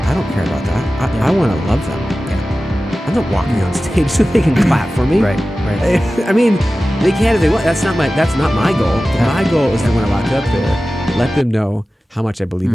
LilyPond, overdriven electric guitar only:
\new Staff \with { instrumentName = "Overdriven electric guitar" } { \clef bass \time 4/4 \key c \mixolydian \tempo 4 = 147 <c, g, c g e'>4. <c, g, c g e'>4. <c, g, c g e'>4 | <c, g, c g e'>4. <c, g, c g e'>4. <c, g, c g e'>4 | <f, c f a c' f'>4. <f, c f a c' f'>4. <f, c f a c' f'>4 | <g, d g b d' g'>4. <g, d g b d' g'>8 <bes, f bes d' f' bes'>4. <bes, f bes d' f' bes'>8 |
<c, g, c g a e'>8 <c g a e'>8 <c g a e'>8 <c, g, c g a e'>8 <c g a e'>8 <c, g, c g a e'>8 <c g a e'>8 <c g a e'>8 | <c, g, c g a e'>8 <c g a e'>8 <c g a e'>8 <c, g, c g a e'>8 <c g a e'>8 <c, g, c g a e'>8 <c g a e'>8 <c g a e'>8 | <bes, f bes d' f' bes'>8 <bes d' f' bes'>8 <bes d' f' bes'>8 <bes, f bes d' f' bes'>8 <bes d' f' bes'>8 <bes, f bes d' f' bes'>8 <bes d' f' bes'>8 <bes d' f' bes'>8 | }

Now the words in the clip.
I don't care about that. I, Yeah. I want to love them. Yeah. I'm not walking on stage so they can clap for me. Right. Right. I mean, they can if they want. That's not my. That's not my goal. Yeah. My goal is Yeah. to when I walk up there, let them know how much I believe Mm.